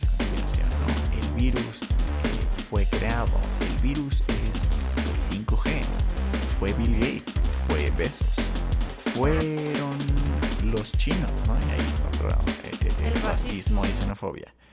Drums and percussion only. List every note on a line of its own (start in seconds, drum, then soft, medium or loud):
0.03 kick loud
0.03 closed hi-hat medium
0.03 open hi-hat medium
0.03 shaker medium
0.12 closed hi-hat soft
0.20 snare loud
0.20 closed hi-hat loud
0.20 ride medium
0.20 shaker soft
0.36 snare medium
0.36 closed hi-hat medium
0.36 ride medium
0.36 shaker medium
0.46 snare soft
0.46 shaker soft
0.54 kick loud
0.54 closed hi-hat loud
0.54 ride medium
0.62 snare soft
0.71 snare medium
0.71 closed hi-hat medium
0.71 ride medium
0.71 shaker medium
0.80 snare medium
0.88 snare loud
0.88 closed hi-hat loud
0.88 ride medium
0.97 snare medium
0.97 closed hi-hat soft
1.05 kick medium
1.05 closed hi-hat medium
1.05 ride medium
1.05 shaker medium
1.14 closed hi-hat soft
1.22 snare medium
1.22 closed hi-hat loud
1.22 ride medium
1.31 closed hi-hat soft
1.39 kick loud
1.39 closed hi-hat medium
1.39 ride medium
1.39 shaker medium
1.48 snare soft
1.48 closed hi-hat soft
1.56 snare loud
1.56 closed hi-hat medium
1.56 ride loud
1.56 shaker soft
1.73 closed hi-hat medium
1.73 ride medium
1.73 shaker medium
1.82 snare medium
1.82 shaker soft
1.90 kick loud
1.90 closed hi-hat loud
1.90 ride medium
1.99 snare medium
1.99 snare soft
2.07 closed hi-hat medium
2.07 ride medium
2.07 shaker medium
2.24 snare loud
2.24 closed hi-hat medium
2.24 ride medium
2.33 snare soft
2.33 snare medium
2.33 closed hi-hat soft
2.42 kick medium
2.42 closed hi-hat medium
2.42 ride medium
2.42 shaker medium
2.50 snare soft
2.50 closed hi-hat soft
2.58 snare soft
2.58 closed hi-hat medium
2.58 ride loud
2.67 closed hi-hat soft
2.75 kick loud
2.75 closed hi-hat medium
2.75 open hi-hat medium
2.75 shaker medium
2.84 closed hi-hat soft
2.93 snare loud
2.93 closed hi-hat medium
2.93 ride medium
2.93 shaker soft
3.09 snare medium
3.09 closed hi-hat medium
3.09 ride medium
3.09 shaker medium
3.18 snare soft
3.18 shaker soft
3.27 kick loud
3.27 closed hi-hat medium
3.27 ride loud
3.35 snare soft
3.43 snare medium
3.43 closed hi-hat medium
3.43 ride medium
3.43 shaker medium
3.52 snare soft
3.61 snare loud
3.61 closed hi-hat medium
3.61 ride medium
3.69 snare medium
3.69 closed hi-hat soft
3.78 kick medium
3.78 closed hi-hat medium
3.78 ride medium
3.78 shaker medium
3.87 closed hi-hat soft
3.95 snare soft
3.95 closed hi-hat medium
3.95 ride medium
4.04 closed hi-hat soft
4.11 kick loud
4.11 closed hi-hat medium
4.11 ride medium
4.11 shaker medium
4.21 snare soft
4.21 closed hi-hat soft
4.29 snare loud
4.29 closed hi-hat medium
4.29 ride medium
4.29 shaker soft
4.38 kick medium
4.46 closed hi-hat medium
4.46 ride medium
4.46 shaker medium
4.55 snare soft
4.55 shaker soft
4.63 kick loud
4.63 closed hi-hat loud
4.63 ride medium
4.71 snare medium
4.71 snare soft
4.80 closed hi-hat medium
4.80 ride medium
4.80 shaker medium
4.97 snare loud
4.97 closed hi-hat medium
4.97 ride medium
5.05 snare soft
5.05 snare medium
5.05 closed hi-hat soft
5.14 kick medium
5.14 closed hi-hat medium
5.14 ride medium
5.14 shaker medium
5.23 snare soft
5.23 closed hi-hat soft
5.31 snare soft
5.31 closed hi-hat medium
5.31 ride medium
5.40 closed hi-hat soft
5.48 kick loud
5.48 closed hi-hat medium
5.48 open hi-hat medium
5.48 shaker medium
5.57 closed hi-hat soft
5.65 snare loud
5.65 closed hi-hat medium
5.65 ride medium
5.65 shaker soft
5.83 snare soft
5.83 closed hi-hat medium
5.83 ride medium
5.83 shaker medium
5.91 snare medium
5.91 shaker soft
5.99 kick loud
5.99 closed hi-hat medium
5.99 ride medium
6.08 snare soft
6.16 snare medium
6.16 closed hi-hat medium
6.16 ride medium
6.16 shaker medium
6.25 snare soft
6.33 snare loud
6.33 closed hi-hat loud
6.33 ride medium
6.42 snare medium
6.42 closed hi-hat soft
6.51 kick medium
6.51 closed hi-hat medium
6.51 ride medium
6.51 shaker medium
6.59 closed hi-hat soft
6.68 snare soft
6.68 closed hi-hat medium
6.68 ride medium
6.76 closed hi-hat soft
6.85 kick loud
6.85 closed hi-hat medium
6.85 ride medium
6.85 shaker medium
6.93 snare soft
6.93 closed hi-hat soft
7.02 snare loud
7.02 closed hi-hat medium
7.02 ride medium
7.02 shaker soft
7.19 closed hi-hat medium
7.19 ride medium
7.19 shaker medium
7.27 snare soft
7.27 shaker soft
7.36 kick loud
7.36 closed hi-hat loud
7.36 ride medium
7.44 snare medium
7.44 snare soft
7.53 closed hi-hat medium
7.53 ride medium
7.53 shaker medium
7.70 snare loud
7.70 closed hi-hat loud
7.70 ride medium
7.79 snare soft
7.79 snare medium
7.79 closed hi-hat soft
7.87 kick medium
7.87 closed hi-hat medium
7.87 ride medium
7.87 shaker medium
7.96 snare soft
7.96 closed hi-hat soft
8.04 snare soft
8.04 closed hi-hat loud
8.04 ride medium
8.12 snare soft
8.12 closed hi-hat soft
8.21 kick loud
8.21 closed hi-hat medium
8.21 open hi-hat medium
8.21 shaker medium
8.30 closed hi-hat soft
8.38 snare loud
8.38 closed hi-hat medium
8.38 ride medium
8.38 shaker soft
8.55 snare soft
8.55 closed hi-hat medium
8.55 ride medium
8.55 shaker medium
8.64 shaker soft
8.72 kick loud
8.72 closed hi-hat loud
8.72 ride medium
8.81 snare soft
8.89 snare medium
8.89 closed hi-hat medium
8.89 ride medium
8.89 shaker medium
8.98 snare medium
9.06 snare loud
9.06 closed hi-hat loud
9.06 ride medium
9.15 snare medium
9.15 closed hi-hat soft
9.23 kick medium
9.23 closed hi-hat medium
9.23 ride medium
9.23 shaker medium
9.32 closed hi-hat soft
9.40 snare soft
9.40 closed hi-hat loud
9.40 ride loud
9.49 closed hi-hat soft
9.57 snare loud
9.57 closed hi-hat medium
9.57 ride medium
9.57 shaker medium
9.66 snare loud
9.66 closed hi-hat soft
9.66 ride medium
9.70 snare medium
9.70 ride medium
9.74 snare loud
9.74 closed hi-hat loud
9.74 ride medium
9.74 shaker soft
9.91 snare medium
9.91 closed hi-hat medium
9.91 ride medium
9.91 shaker medium
10.00 snare soft
10.00 snare medium
10.00 shaker soft
10.08 kick loud
10.08 closed hi-hat loud
10.08 ride medium
10.16 snare medium
10.16 snare soft
10.26 closed hi-hat medium
10.26 ride medium
10.26 shaker medium
10.42 snare loud
10.42 closed hi-hat loud
10.42 ride medium
10.51 snare soft
10.51 snare medium
10.51 closed hi-hat soft
10.59 kick medium
10.59 closed hi-hat medium
10.59 ride medium
10.59 shaker medium
10.68 snare soft
10.68 closed hi-hat soft
10.77 snare medium
10.77 closed hi-hat loud
10.77 ride medium
10.85 closed hi-hat soft
10.94 kick loud
10.94 closed hi-hat medium
10.94 open hi-hat medium
10.94 shaker medium
11.02 closed hi-hat soft
11.11 snare loud
11.11 closed hi-hat loud
11.11 ride medium
11.11 shaker soft
11.28 closed hi-hat medium
11.28 ride medium
11.28 shaker medium
11.36 snare soft
11.36 shaker soft
11.45 kick loud
11.45 closed hi-hat loud
11.45 ride medium
11.53 snare soft
11.61 snare medium
11.61 closed hi-hat medium
11.61 ride medium
11.61 shaker medium
11.70 snare medium
11.79 snare loud
11.79 closed hi-hat loud
11.79 ride medium
11.88 snare medium
11.88 closed hi-hat soft
11.96 kick medium
11.96 closed hi-hat medium
11.96 ride medium
11.96 shaker medium
12.05 closed hi-hat soft
12.13 snare medium
12.13 closed hi-hat medium
12.13 ride loud
12.22 closed hi-hat soft
12.30 kick loud
12.30 closed hi-hat medium
12.30 ride medium
12.30 shaker medium
12.39 snare soft
12.39 closed hi-hat soft
12.47 snare loud
12.47 closed hi-hat medium
12.47 ride medium
12.47 shaker soft
12.64 snare medium
12.64 closed hi-hat medium
12.64 ride medium
12.64 shaker medium
12.73 snare soft
12.73 shaker soft
12.81 kick loud
12.81 closed hi-hat loud
12.81 ride medium
12.89 snare medium
12.89 snare soft
12.98 closed hi-hat medium
12.98 ride medium
12.98 shaker medium
13.15 snare loud
13.15 closed hi-hat loud
13.15 ride medium
13.24 snare soft
13.24 snare medium
13.24 closed hi-hat soft
13.32 kick medium
13.32 closed hi-hat medium
13.32 ride medium
13.32 shaker medium
13.41 snare soft
13.41 closed hi-hat soft
13.49 snare soft
13.49 closed hi-hat medium
13.49 ride medium
13.58 closed hi-hat soft
13.67 kick loud
13.67 closed hi-hat medium
13.67 open hi-hat medium
13.67 shaker medium
13.75 closed hi-hat soft
13.83 snare loud
13.83 closed hi-hat medium
13.83 ride loud
13.83 shaker soft
14.00 snare soft
14.00 closed hi-hat medium
14.00 ride medium
14.00 shaker medium
14.09 shaker soft